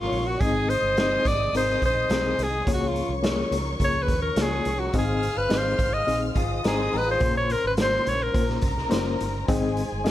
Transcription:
Already playing: C3 F3 F4 A#4 C#5 C#6
0.12 A#1, open hi-hat
0.27 F#4
0.40 G#1 D#3 G#3 C4 D#4 G#4 D#5 D#6, kick, closed hi-hat
0.69 C5, closed hi-hat
0.82 G1
0.97 C4 D#4 G#4 D#5, snare, closed hi-hat
1.25 G#1 D5, kick, closed hi-hat
1.53 G#1 C4 D#4 G#4 A#4, closed hi-hat
1.57 C5
1.70 snare
1.82 A#1 C5, kick, closed hi-hat
2.10 B1 C4 D#4 G#4 A#4, snare, closed hi-hat
2.38 C2, closed hi-hat
2.43 G#4
2.66 C#2 F3 A#3 C#4 F4 G#4 A#4 C#5 C#6, kick, closed hi-hat
2.73 F#4
2.88 F4
2.96 closed hi-hat
3.09 C2
3.23 A#3 F4 G#4 C#5, snare, closed hi-hat
3.51 C#2, closed hi-hat
3.80 C#2 A#3 F4 G#4 A#4, kick, closed hi-hat
3.84 C#5
4.02 B4
4.08 D#2, kick, closed hi-hat
4.22 A#4
4.36 C#2 A#3 F4 G#4 C#5, snare, closed hi-hat
4.41 G#4
4.65 C2, closed hi-hat
4.80 F#4
4.92 G#1 G#2 D#3 C4 D#4 G#4 C5 D#5 F5 F6, kick, closed hi-hat
4.98 G#4
5.23 closed hi-hat
5.37 G1 B4
5.49 G#1 C4 D#4 G#4 D#5, snare, closed hi-hat
5.57 C5
5.79 G#1, kick, closed hi-hat
5.93 D#5
6.07 A#1 C4 D#4 G#4 D#5, closed hi-hat
6.35 G#1 F4 G#4 D#5 D#6, kick, closed hi-hat
6.64 G#1 C4 D#4 G4 G#4 A#4 C5, snare, closed hi-hat
6.80 G#4 C5
6.93 A1 G4 A#4 B4, open hi-hat
7.06 F4 G#4
7.11 C5
7.20 A#1 A#2 C#3 A#3 C#4 F4 A#4 C5 C6, kick, closed hi-hat
7.37 C#5
7.50 A#4, closed hi-hat
7.64 G#1 B4
7.77 A#3 C#4 F4 C5, snare, closed hi-hat
7.82 C5
8.07 A#1 C#5, closed hi-hat
8.23 A#4
8.34 A#1 A#3 C#4 F4 A#4 C5 A#5, kick, closed hi-hat
8.49 snare
8.62 C2, kick, closed hi-hat
8.78 snare
8.89 F#1 A#3 C#4 F4 C5, snare, closed hi-hat
9.20 G1, closed hi-hat
9.48 G#1 D#3 G#3 C4 D#4 G#4 D#5 G#5, kick, closed hi-hat
9.77 closed hi-hat
9.92 G1
10.04 C4 D#4 G#4 D#5, snare, closed hi-hat

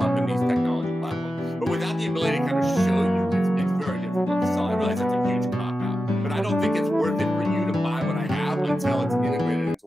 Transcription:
Already playing: F#3 A3 C#4
0.00 A2 B2 C#4
0.28 B3
0.40 B3 D4 G4
0.56 E3
0.82 B3 D4 G4
1.10 B2 E3
1.37 B3 D4 G4
1.66 E3 A3 C#4 G4
2.06 A3 C#4 G4
2.21 C#3 E3 A3
2.36 B3
2.49 C#4
2.61 E3 A#3 C#4
2.76 F#2 F#3 A#3
3.03 E3 A#3 C#4
3.31 C#3 F#3
3.58 E3 A#3 C#4
3.86 B2 F#3 A3 D4
4.14 F#3
4.26 F#3 A3 D4
4.41 F#2 B3
4.68 A3
4.81 G3 D4 F#4
4.96 B2 B3
5.23 G3 D4 F#4
5.52 B2
5.79 G3 D4 F#4
6.07 A2 G3 D4 E4
6.35 G3
6.48 G3 D4 E4
6.63 E3 A3
6.90 E4
7.03 G3 D4 E4
7.18 A2 E3
7.45 F#3 G3 D4 E4
7.73 E3
8.00 D3 G3 D4 E4
8.29 D3 F#3 A3 C#4
8.56 F#3
8.68 F#3 A3 C#4 D4
8.82 A2 B2 C#4
9.09 B3
9.24 B3 D4 G#4
9.39 E3
9.66 B3 D4 G#4

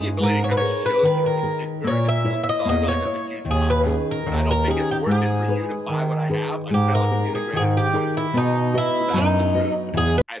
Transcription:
Already playing: G#3 C#4 D#4 E4
0.00 G2
0.20 G#2 G#3 A#4
0.44 C#5
0.51 B4
0.57 D#4 G#4 C#5
0.62 A#4
0.86 B4
1.03 D#3 B4
1.26 A#4
1.43 D#4 G#4 A#4
1.84 A#2 A#3 C#5
2.08 E5
2.24 E4 A#4 C#5
2.44 E5
2.49 D#5
2.65 E2 A#3 D#5
2.88 C#5
3.05 E4 A#4 C#5
3.45 D#2 D#3
3.51 G#4
3.70 B4
3.85 C#4 D#4 G#4
4.11 A#4
4.26 D#2 D#3
4.51 A#4
4.67 C#4 D#4 G4 G#4
4.91 G4
5.07 G#2 G#3
5.11 G#4
5.48 D#4 G#4 B4
5.88 D#3
6.30 D#4 G#4 B4
6.70 G#2 G#3 G4
6.95 A#4
7.11 D#4 G#4 A#4
7.35 G#4
7.53 G#2 D#3 G#4
7.77 G4
7.93 D#4 G#4 A#4
8.17 E4
8.34 B2 B3 D#4
8.74 F#4 B4 D#5
8.78 E4
9.14 F#2 F#3
9.18 D#4
9.54 F#4 B4 D#5
9.94 E2 E3 G#4
10.18 B4

